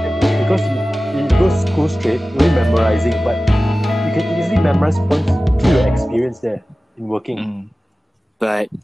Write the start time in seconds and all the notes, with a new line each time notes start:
Already playing: E2 G#3 D4 F#4 G#4 D5 E5
0.21 G#2 G#3 D4 F#4, snare, ride
0.58 ride
0.93 ride
1.30 F#2 F#3 G#3 A#3 E4 G#4 A#4 E5, kick, ride
1.67 ride
2.03 ride
2.39 E2 A#3 E4 G#4, snare, ride
2.44 D5
2.76 F#3 A#3 E4 G#4 E5, ride
3.11 ride
3.47 G#2 F#3 A#3 E4 G#4, kick, ride
3.53 A5
3.84 A#3 E4 G#4, ride
3.89 E5
4.19 ride
4.55 F#2 A#3 E4 G#4, high tom
4.74 high tom
4.95 A#5
5.11 snare
5.28 F#5, floor tom
5.47 kick
5.63 B1 B2 A3 C#4 D#4, snare, floor tom, crash
5.67 A4 C#5 D#5